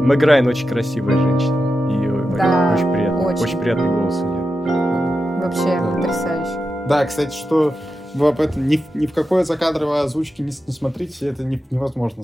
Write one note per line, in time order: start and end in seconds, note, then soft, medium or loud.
0.00 0.16 C3 loud
0.00 0.17 C4 loud
0.00 0.17 D#4 loud
0.00 0.18 A#4 medium
0.00 0.21 D5 loud
1.08 2.08 C3 medium
1.08 2.08 C4 medium
1.08 2.09 D#4 medium
1.08 2.09 A#4 medium
1.08 2.10 D5 medium
2.42 3.42 F3 loud
2.42 3.42 C4 medium
2.42 3.43 G4 medium
2.42 3.43 A#4 medium
2.42 2.51 D5 medium
2.52 3.47 D#5 loud
3.76 4.44 F3 medium
3.76 4.45 C4 medium
3.76 4.45 G4 medium
3.76 4.45 A#4 medium
3.76 4.46 D#5 medium
4.65 5.34 F3 medium
4.65 5.34 C4 medium
4.65 5.35 G4 medium
4.65 4.74 A4 medium
4.65 5.36 F5 medium
4.75 5.38 A#4 medium
5.55 5.90 F3 medium
5.55 5.90 C4 medium
5.55 5.91 G4 medium
5.55 5.91 A#4 medium
5.55 5.91 C5 medium
5.94 9.34 G3 medium
5.94 9.38 D4 medium
6.01 9.41 A4 medium
6.01 9.45 B4 medium
6.09 9.48 F5 medium